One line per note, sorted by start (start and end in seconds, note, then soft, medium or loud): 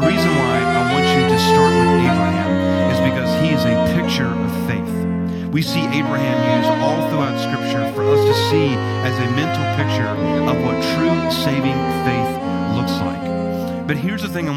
0.00 0.88 E2 medium
0.00 0.15 G4 medium
0.00 0.18 E5 loud
0.00 0.15 E6 loud
0.15 0.56 E4 loud
0.15 0.90 G4 medium
0.15 0.56 E5 loud
0.55 0.92 F4 loud
0.55 0.92 F5 loud
0.91 2.40 F2 medium
0.91 1.28 F#4 loud
0.91 1.67 A4 medium
0.91 1.29 F#5 loud
1.27 2.04 A4 loud
1.27 2.07 A5 loud
1.66 2.06 F4 medium
2.05 2.46 D#4 medium
2.05 2.45 F4 medium
2.05 2.46 F5 loud
2.43 3.21 F#2 medium
2.43 2.83 C#4 medium
2.43 3.22 D#4 loud
2.43 3.21 D#5 loud
2.81 3.22 C4 medium
3.22 4.82 F2 medium
3.22 4.88 A#3 medium
3.22 4.05 D#4 loud
3.22 4.05 D#5 loud
4.03 4.86 C#4 medium
4.03 4.85 C#5 medium
4.86 5.45 F2 medium
4.86 5.46 A3 medium
5.66 6.35 A#2 medium
5.66 6.07 C#4 medium
5.66 6.48 C#5 medium
6.05 6.81 C#4 medium
6.05 7.21 D#4 loud
6.46 7.12 A#2 medium
6.46 6.84 A#4 medium
6.82 7.55 C#4 medium
6.82 7.22 C5 medium
7.19 7.85 A#2 medium
7.19 7.93 F4 medium
7.19 7.93 C#5 medium
7.57 7.93 C#4 medium
7.93 8.60 G#2 medium
7.93 8.31 C4 medium
7.93 8.32 G#4 loud
7.93 8.69 C5 medium
8.30 9.04 C4 medium
8.30 8.52 A#4 loud
8.50 8.68 G#4 medium
8.67 9.34 G#2 medium
8.67 9.44 F#4 loud
8.67 9.07 A#4 medium
9.05 9.77 C4 medium
9.05 10.17 G#4 medium
9.43 10.07 G#2 medium
9.43 9.81 F4 loud
9.78 10.14 C4 medium
9.78 10.15 D#4 loud
10.15 10.79 E2 medium
10.15 10.51 D4 loud
10.15 10.90 A4 medium
10.49 11.23 C4 medium
10.49 11.63 E4 loud
10.88 11.54 E2 medium
10.88 11.26 G4 medium
11.25 12.01 C4 medium
11.25 11.62 C5 medium
11.62 12.33 E2 medium
11.62 12.41 G4 medium
11.62 12.05 A#4 medium
12.03 12.41 C4 medium
12.03 12.41 C5 medium
12.40 13.12 F2 medium
12.40 12.82 A#3 soft
12.40 13.24 C#4 medium
12.40 14.39 F5 medium
12.83 13.13 A#3 soft
13.21 13.91 F2 medium
13.21 13.64 G#3 medium
13.21 14.01 C4 medium
13.62 14.03 A#3 medium
14.00 14.48 F2 medium
14.00 14.42 C4 medium
14.40 14.48 C#4 medium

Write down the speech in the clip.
reason why I want you to start with Abraham is because he is a picture of faith. We see Abraham used all throughout Scripture for us to see as a mental picture of what true saving faith looks like. But here's the thing I